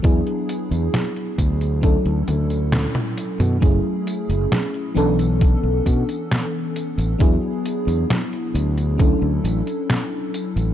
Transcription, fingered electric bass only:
\new Staff \with { instrumentName = "Fingered electric bass" } { \clef bass \time 4/4 \key e \mixolydian \tempo 4 = 67 e,16 r8 e,16 r8 d,8. d,16 d,8. r8 b,16 | fis,,16 r8 fis,,16 r8 b,,8. b,,16 b,16 r4 a,,16 | e,16 r8 e,16 r8 d,8. d,16 a,,16 r4 a,,16 | }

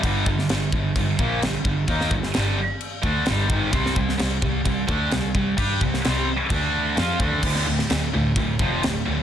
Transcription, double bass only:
\new Staff \with { instrumentName = "Double bass" } { \clef bass \time 4/4 \key d \minor \tempo 4 = 130 g,,8 g,,8 g,,8 g,,8 g,,8 bes,,8 g,,8 g,,8 | ees,8 g,,8 g,,8 r4 d,8 g,,8 gis,,8 | c,8 c,8 c,8 c,8 c,8 d,8 c,8 c,8 | g,8 c,8 c,8 r8 d,4 f,8 d,8 |
d,8 d,8 d,8 d,8 d,8 f,,8 d,8 d,8 | }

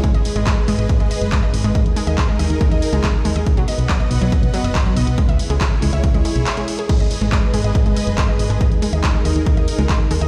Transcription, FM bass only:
\new Staff \with { instrumentName = "FM bass" } { \clef bass \time 4/4 \key gis \minor \tempo 4 = 140 r16 gis,,16 r16 gis,,16 r8 gis,,16 gis,,16 r16 gis,,16 r16 fis,,16 r8 gis,,16 gis,,16 | r16 dis,16 r16 dis,16 r8 dis,16 dis,16 r16 dis,16 r16 cis,16 r8 dis,16 dis,16 | r16 b,,16 r16 b,,16 r8 b,,16 b,,16 r16 b,,16 r16 fis,,16 r8 b,,16 b,,16 | r16 cis,16 r16 cis,16 r8 cis,16 cis,16 r16 cis,16 r16 b,,16 r4 |
r16 gis,,16 r16 gis,,16 r8 gis,,16 gis,,16 r16 gis,,16 r16 fis,,16 r8 gis,,16 gis,,16 | r16 dis,16 r16 dis,16 r8 dis,16 dis,16 r16 dis,16 r16 cis,16 r8 dis,16 dis,16 | }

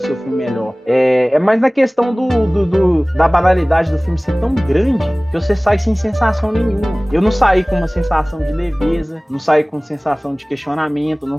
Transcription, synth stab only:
\new Staff \with { instrumentName = "Synth stab" } { \time 4/4 \key d \dorian \tempo 4 = 106 <g b a'>8. <g b a'>16 r2 r8 <g b a'>8 | <f d' a'>8. <f d' a'>16 r2 r8 <f d' a'>8 | <f d' a'>8. <f d' a'>16 r2 r8 <f d' a'>8 | <g b a'>8. <g b a'>16 r2 r8 <g b a'>8 | }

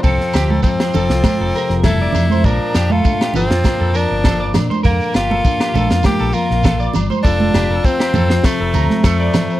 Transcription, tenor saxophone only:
\new Staff \with { instrumentName = "Tenor saxophone" } { \time 4/4 \key f \major \tempo 4 = 100 c'4 c'2 e'4 | d'8. f'8. c'4 d'4 r8 | bes8 f'4. g'8 f'4 r8 | d'4 c'4 a4 a4 | }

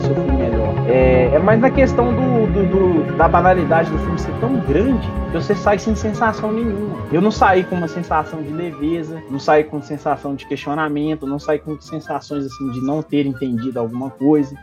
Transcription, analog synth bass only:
\new Staff \with { instrumentName = "Analog synth bass" } { \clef bass \time 4/4 \key ees \mixolydian \tempo 4 = 123 des16 f16 des,16 f,16 des,16 g,16 des16 f16 des,16 f,16 des,16 g,16 des16 f16 des,16 f,16 | des,16 g,16 des16 f16 des,16 f,16 des,16 g,16 des16 f16 des,16 f,16 des,16 g,16 des16 f16 | des,16 f,16 des,16 g,16 des16 f16 des,16 f,16 des,16 g,16 des,16 des,16 des16 f16 f,16 f,16 | ees,16 g,16 ees16 aes,16 ees16 g16 ees,16 g,16 ees16 aes,16 ees16 g16 ees,16 g,16 ees16 aes,16 |
ees16 g16 ees,16 g,16 ees16 aes,16 ees16 g16 ees,16 g,16 ees16 aes,16 ees16 g16 ees,16 g,16 | ees16 aes,16 ees16 g16 ees,16 g,16 ees16 aes,16 ees16 g16 ees,16 g,16 ees16 aes,16 ees16 g16 | ees,16 g,16 ees16 aes,16 ees16 g16 ees,16 g,16 ees16 aes,16 des16 ees,16 ees,16 bes,16 g,16 ees,16 | }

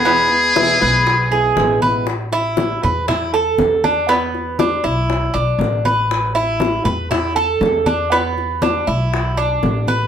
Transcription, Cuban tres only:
\new Staff \with { instrumentName = "Cuban tres" } { \time 4/4 \key e \phrygian \tempo 4 = 119 b4 e'8 b'4 gis'4 b'8 | \key c \major r8 e'4 b'8 e'8 a'4 d'8 | b4 d'8 e'4 d'4 b'8~ | b'8 e'4 b'8 e'8 a'4 d'8 |
b4 d'8 e'4 d'4 b'8 | }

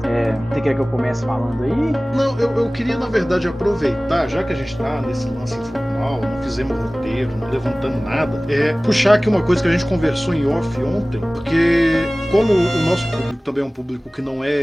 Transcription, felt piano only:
\new Staff \with { instrumentName = "Felt piano" } { \time 4/4 \key bes \minor \tempo 4 = 126 des'4 des'4 bes8 c'4 bes8 | des'4 des'4 bes8 c'4 bes8 | des'4 des'4 bes8 c'4 bes8 | des'4 des'4 bes8 c'4 bes8 |
des'4 des'4 bes8 c'4 bes8 | des'4 des'4 bes8 c'4 bes8 | des'4 des'4 bes8 c'4 bes8 | }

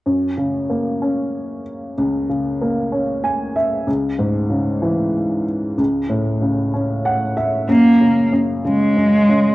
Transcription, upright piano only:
<<
  \new Staff \with { instrumentName = "Upright piano" } { \time 6/8 \key fis \mixolydian \tempo 4. = 63 r2. | r2 gis''8 e''8 | r2. | r2 fis''8 e''8 |
r2. | }
  \new Staff \with { instrumentName = "Upright piano" } { \clef bass \time 6/8 \key fis \mixolydian fis,8 cis8 ais8 cis'4. | cis,8 cis8 ais8 cis'4. | cis,8 gis,8 cis8 e4. | cis,8 a,8 cis8 cis'4. |
fis,8 cis8 fis,8 cis8 fis,8 cis8 | }
>>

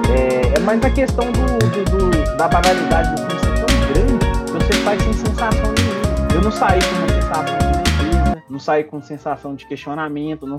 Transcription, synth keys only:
\new Staff \with { instrumentName = "Synth keys" } { \time 4/4 \key ges \major \tempo 4 = 115 <bes f' aes' des''>8. r16 <bes f' aes' des''>4 r8 <bes f' aes' des''>4 r16 <bes f' aes' des''>16 | r4 <bes des' ges' des''>4 r8 <bes des' ges' des''>4 r16 <bes des' ges' des''>16~ | <bes des' ges' des''>8. r16 <bes des' ges' des''>4 r8 <bes des' ges' des''>4 <aes des' f' des''>8~ | <aes des' f' des''>8. r16 <aes des' f' des''>4 r8 <aes des' f' des''>4 r16 <aes des' f' des''>16 | }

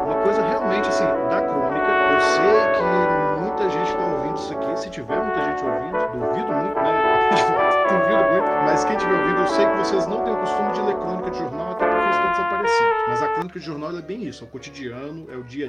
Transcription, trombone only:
\new Staff \with { instrumentName = "Trombone" } { \clef bass \time 3/4 \key d \major \tempo 4 = 108 a4 a4 b4 | a2 g4 | fis4 g4 a8 r8 | a8 a8 a8 a8 a8 a8 |
g8 g8 g8 g8 g8 g8 | fis4 g4 a4 | fis2~ fis8 r8 | \key d \minor f8 r2 r8 | }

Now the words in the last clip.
Uma coisa realmente assim, da crônica. Eu sei que muita gente está ouvindo isso aqui. Se tiver muita gente ouvindo, duvido muito, né? De volta, duvido muito. Mas quem estiver ouvindo, eu sei que vocês não têm o costume de ler crônica de jornal, até porque está desaparecendo. Mas a crônica de jornal é bem isso, é o cotidiano, é o dia a